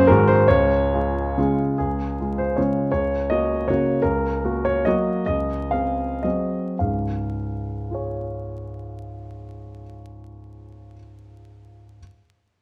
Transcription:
Already playing: F#3 A#3 C5
0.07 G#2 D#3 G#3 F#4 A#4
0.28 C5
0.48 C#2 C#5
0.94 G#3 F4
1.38 C#3 G#3 F4
1.78 C#2 G#4
2.20 G#3 F4
2.38 C5
2.56 C#3 G#3 F4 C#5
2.92 C#2 C#5
3.30 A#3 F#4 D#5
3.68 C#3 A#3 F#4 C#5
4.02 C#2 A#4
4.45 A#3 F#4
4.65 C#5
4.85 F#3 A#3 F#4 D#5
5.26 C#2 D#5
5.71 C4 G#4 F5
6.23 F#3 C4 G#4 D#5
6.79 C#2 G#2 F5
7.90 F4 G#4
7.94 C#5

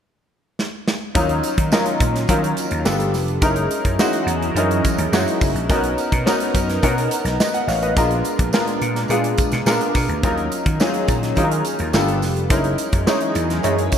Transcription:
0.59 snare
0.88 snare
1.15 D#2 D#3 F#3 A#3 C#4 D#4 F4 A#4, kick, closed hi-hat, tambourine
1.29 closed hi-hat
1.43 closed hi-hat, tambourine
1.58 D#3, kick, closed hi-hat
1.72 F#3 C#4 D#4 F4 A#4, snare, tambourine
1.86 closed hi-hat
2.00 A#2, kick, closed hi-hat
2.16 snare, closed hi-hat
2.27 D#3 F#3 C#4 D#4 F4 A#4, kick, closed hi-hat, tambourine
2.44 closed hi-hat
2.57 closed hi-hat, tambourine
2.71 D#2, closed hi-hat
2.85 G1 G3 B3 D4 F4 A4, snare, tambourine
3.00 closed hi-hat
3.14 F1, snare, open hi-hat, tambourine
3.28 closed hi-hat
3.41 F#1 E3 F#3 G#3 C#4 D#4 E4 G#4 A#4 D#5, kick, closed hi-hat, tambourine
3.56 closed hi-hat
3.71 closed hi-hat, tambourine
3.85 F#2, kick, closed hi-hat
3.99 G#3 C#4 D#4 E4 F#4, snare, tambourine
4.13 closed hi-hat
4.26 E2, closed hi-hat
4.43 closed hi-hat
4.55 F#2 G#3 C#4 D#4 E4 A#4, closed hi-hat
4.71 closed hi-hat
4.85 kick, closed hi-hat, tambourine
4.98 D#2, closed hi-hat
5.12 F#2 G#3 C#4 D#4 E4 F#4, snare, tambourine
5.28 closed hi-hat
5.41 F#1, kick, open hi-hat, tambourine
5.55 A#1, closed hi-hat
5.69 B1 B3 C#4 D#4 F#4 A#4, kick, closed hi-hat, tambourine
5.84 closed hi-hat
5.98 closed hi-hat, tambourine
6.12 B2, kick, closed hi-hat
6.26 B3 C#4 D#4 F#4 A#4, snare, tambourine
6.40 closed hi-hat
6.54 F#2, kick, closed hi-hat, tambourine
6.69 snare, closed hi-hat
6.82 B2 B3 C#4 D#4 F#4 A#4, kick, closed hi-hat, tambourine
6.98 closed hi-hat
7.11 closed hi-hat, tambourine
7.25 B1, snare, closed hi-hat
7.40 B4 D#5, snare, tambourine
7.54 D#5 F#5, closed hi-hat
7.67 A1 C#5 F5, snare, open hi-hat, tambourine
7.83 B4 D#5, closed hi-hat
7.96 A#1 A#2 G#3 B3 D4 F4 A#4, kick, closed hi-hat, tambourine
8.11 closed hi-hat
8.25 closed hi-hat, tambourine
8.39 A#1, kick, closed hi-hat
8.53 G#3 B3 D4 F4 A#4, snare, tambourine
8.67 closed hi-hat
8.81 A#2, closed hi-hat
8.96 snare, closed hi-hat
9.08 A#2 G#3 B3 D4 F4 G#4, closed hi-hat, tambourine
9.24 closed hi-hat
9.38 kick, closed hi-hat, tambourine
9.52 B2, snare, closed hi-hat
9.66 A#2 G#3 B3 D4 F4 A#4, snare, tambourine
9.81 closed hi-hat
9.95 B2, kick, snare, open hi-hat, tambourine
10.09 D2, closed hi-hat
10.23 D#2 D#3 F#3 A#3 C#4 D#4 F4 A#4, kick, closed hi-hat, tambourine
10.38 closed hi-hat
10.52 closed hi-hat, tambourine
10.66 D#3, kick, closed hi-hat
10.80 F#3 C#4 D#4 F4 G#4, snare, tambourine
10.94 closed hi-hat
11.08 A#2, kick, closed hi-hat, tambourine
11.23 snare, closed hi-hat
11.35 D#3 F#3 C#4 D#4 F4 G#4, kick, closed hi-hat, tambourine
11.44 A#4
11.51 closed hi-hat
11.65 closed hi-hat, tambourine
11.79 D#2, closed hi-hat
11.93 G1 G3 A#3 D4 F4 A4, snare, tambourine
12.00 B3
12.08 closed hi-hat
12.22 F1, snare, open hi-hat, tambourine
12.37 closed hi-hat
12.50 F#1 E3 F#3 G#3 C#4 D#4 E4 G#4 A#4 D#5, kick, closed hi-hat, tambourine
12.64 closed hi-hat
12.78 closed hi-hat, tambourine
12.93 F#2, kick, closed hi-hat
13.06 G#3 C#4 D#4 E4 C#5, snare, tambourine
13.21 closed hi-hat
13.35 E2, closed hi-hat, tambourine
13.50 snare, closed hi-hat
13.63 F#2 G#3 C#4 D#4 E4 C#5, closed hi-hat, tambourine
13.79 closed hi-hat
13.92 kick, closed hi-hat, tambourine

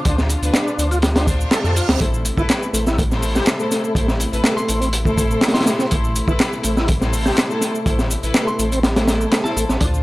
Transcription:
Already playing: B2 D3 D4 F4
0.05 D2 D4 F4 C5, kick, closed hi-hat, shaker
0.18 snare, shaker
0.29 closed hi-hat, shaker
0.42 D2 D4 F4 B4, closed hi-hat, shaker
0.54 D4, snare, clap, closed hi-hat, shaker
0.68 shaker
0.78 D2 D4 F4 C5, closed hi-hat, shaker
0.91 F4, closed hi-hat, shaker
1.02 snare, closed hi-hat, reverse cymbal, shaker
1.16 D4 F4 C5, snare, closed hi-hat, shaker
1.27 D4 F4 C5, kick, closed hi-hat, shaker
1.41 shaker
1.51 A4, snare, clap, closed hi-hat, shaker
1.64 F2 D4 F4 A4 C5, snare, shaker
1.76 F4, closed hi-hat, shaker
1.89 D2 C4, snare, closed hi-hat, shaker
2.00 A1 C3 A3 E4 A4 C5, kick, closed hi-hat, shaker
2.14 shaker
2.25 closed hi-hat, shaker
2.37 A1 E4 A4 B4, kick, shaker
2.49 snare, clap, closed hi-hat, shaker
2.63 shaker
2.73 A1 A3 E4 A4 C5, closed hi-hat, shaker
2.87 E4, snare, shaker
2.98 A3, kick, closed hi-hat, shaker
3.11 E4 A4 C5, snare, shaker
3.22 open hi-hat, shaker
3.35 G4, snare, shaker
3.46 snare, clap, closed hi-hat, shaker
3.59 A3 E4 A4 C5, shaker
3.71 snare, closed hi-hat, shaker
3.84 shaker
3.95 A1 E4 A4 C5, kick, closed hi-hat, shaker
4.08 snare, shaker
4.20 closed hi-hat, shaker
4.33 A1 E4 A4 B4, closed hi-hat, shaker
4.44 A3, snare, clap, closed hi-hat, shaker
4.57 C6, shaker
4.68 A1 E4 A4 C5, closed hi-hat, shaker
4.81 C4, closed hi-hat, shaker
4.93 closed hi-hat, shaker
5.05 A3 E4 A4 C5, kick, shaker
5.18 kick, closed hi-hat, shaker
5.31 shaker
5.41 snare, clap, closed hi-hat, shaker
5.48 snare, closed hi-hat
5.54 E4 A4 C5 C6, snare, closed hi-hat, shaker
5.61 snare, closed hi-hat
5.66 A3, snare, closed hi-hat, shaker
5.79 C4, snare, shaker
5.91 A1 A3 E4 A4 C5, kick, closed hi-hat, shaker
6.04 shaker
6.16 closed hi-hat, shaker
6.28 A1 E4 A4 B4, kick, shaker
6.40 snare, clap, closed hi-hat, shaker
6.53 shaker
6.63 A1 A3 E4 A4 C5, closed hi-hat, shaker
6.77 E4, snare, shaker
6.88 A3, kick, closed hi-hat, shaker
7.01 E4 A4 C5, snare, shaker
7.13 open hi-hat, shaker
7.25 G4, snare, shaker
7.37 snare, clap, closed hi-hat, shaker
7.50 A3 E4 A4 C5, shaker
7.61 snare, closed hi-hat, shaker
7.75 shaker
7.86 A1 E4 A4 C5, kick, closed hi-hat, shaker
7.99 snare, shaker
8.11 closed hi-hat, shaker
8.23 A1 E4 A4 B4, closed hi-hat, shaker
8.34 A3, snare, clap, closed hi-hat, shaker
8.47 C6, shaker
8.59 A1 E4 A4 C5, closed hi-hat, shaker
8.72 C4, closed hi-hat, shaker
8.83 snare, closed hi-hat, shaker
8.96 A3 E4 A4 C5, snare, closed hi-hat, shaker
9.08 E4 A4 C5, snare, closed hi-hat, shaker
9.21 shaker
9.32 snare, clap, closed hi-hat, shaker
9.44 E4 A4 C5 A5, snare, shaker
9.56 A1 A3, closed hi-hat, shaker
9.69 A1 C4, snare, shaker
9.81 D2 D3 C4 D4 F4 C5, kick, closed hi-hat, shaker
9.94 shaker

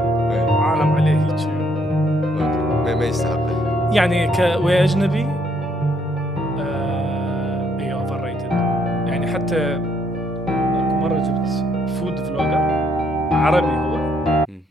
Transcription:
Already playing: D#2 A#4 C#5 F5 A#5
0.03 A#2
0.19 A#4
0.34 C#5 F5
0.47 G#2 A#5
0.65 A#4
0.79 D#3 C5 D#5
0.96 D#3
1.13 D#4 A#4
1.28 C5 D#5
1.44 D#5
1.60 A#4
1.75 C5 D#5
1.90 D#3
2.07 A#4
2.22 C5 D#5
2.39 D#2 F#5
2.54 F#4
2.70 A#2 C#5 F5
2.86 A#2
3.02 F#4
3.18 C#5 F5
3.34 F5
3.50 F#4
3.65 C#5 F5
3.81 A#2
3.98 F#4
4.12 C#5 F5
4.28 G2 A#5
4.44 A#4
4.60 D3 D5 A5
4.77 D3
4.95 A#4
5.11 D5 A5
5.28 A5
5.44 A#4
5.61 D5 A5
5.81 D3
5.98 A#4
6.16 D5 A5
6.36 C2 A#5
6.52 A#4
6.72 G2 D#5 F5
6.88 G2
7.08 A#4
7.26 D#5 F5
7.43 F5
7.62 A#4
7.79 D#5 F5
7.99 G2
8.16 A#4
8.33 D#5 F5
8.50 A#1 G5
8.86 D5
9.17 D#5
9.50 D5
9.84 A#4
10.15 D5
10.47 C2 G5
10.79 D#5
11.12 F5
11.44 D#5
11.74 A#4
12.06 D#5
12.38 D#2 G5
12.69 F5
12.99 G5
13.31 D#2 G#5
13.63 C5
13.94 D5
14.25 D#2 F5

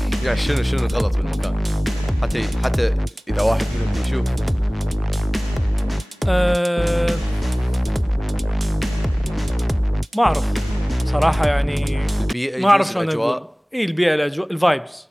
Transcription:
Already playing: G#1
0.13 snare, clap, closed hi-hat
0.24 G#1
0.46 B1, snare
0.56 closed hi-hat
0.78 closed hi-hat
0.90 G#1, closed hi-hat
1.00 kick, closed hi-hat
1.11 G#1
1.22 G#1
1.33 closed hi-hat
1.43 G#1, closed hi-hat
1.65 open hi-hat
1.87 G#1, snare, clap, closed hi-hat
2.09 kick
2.30 G#1, closed hi-hat
2.42 snare
2.52 A#1, closed hi-hat
2.64 closed hi-hat
2.74 G#1, kick, closed hi-hat
3.07 closed hi-hat
3.17 closed hi-hat
3.29 G#1
3.39 open hi-hat
3.61 snare, clap, closed hi-hat
3.72 G#1
3.94 B1, snare
4.04 closed hi-hat
4.26 closed hi-hat
4.37 G#1, closed hi-hat
4.48 kick, closed hi-hat
4.59 G#1
4.70 G#1
4.81 closed hi-hat
4.91 G#1, closed hi-hat
5.13 open hi-hat
5.35 G#1, snare, clap, closed hi-hat
5.56 G#1, kick
5.78 closed hi-hat
5.90 snare
6.00 closed hi-hat
6.11 closed hi-hat
6.22 G#1, kick, closed hi-hat
6.55 closed hi-hat
6.65 closed hi-hat
6.77 G#1
6.87 open hi-hat
7.09 snare, clap, closed hi-hat
7.20 G#1
7.42 B1, snare
7.52 closed hi-hat
7.74 closed hi-hat
7.85 G#1, closed hi-hat
7.96 kick, closed hi-hat
8.07 G#1
8.17 G#1
8.29 closed hi-hat
8.39 G#1, closed hi-hat
8.61 open hi-hat
8.82 G#1, snare, clap, closed hi-hat
9.04 kick
9.26 G#1, closed hi-hat
9.37 snare
9.48 A#1, closed hi-hat
9.59 closed hi-hat
9.70 G#1, kick, closed hi-hat
10.03 closed hi-hat
10.13 closed hi-hat
10.24 G#1
10.35 open hi-hat
10.56 snare, clap, closed hi-hat
10.68 G#1
10.90 B1, snare
11.00 closed hi-hat
11.22 closed hi-hat
11.33 G#1, closed hi-hat
11.43 kick, closed hi-hat
11.55 G#1
11.65 G#1
11.77 closed hi-hat
11.87 G#1, closed hi-hat
12.09 open hi-hat

